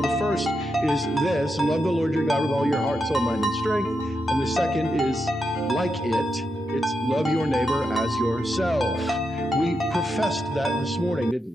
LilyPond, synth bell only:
\new Staff \with { instrumentName = "Synth bell" } { \time 4/4 \key a \phrygian \tempo 4 = 106 f''8 r16 g''16 r16 f''16 a''16 r16 bes''16 r8 bes''16 r4 | a''8 r16 g''16 r16 a''16 c'''16 r16 c'''8. r8. a''16 r16 | f''8 r16 g''16 r16 f''16 a''16 r16 bes''16 r8 bes''16 r4 | a''8 r16 g''16 r16 a''16 c'''16 r16 c'''8. r8. a''16 r16 |
f''8 r16 g''16 r16 f''16 a''16 r16 bes''16 r8 bes''16 r4 | }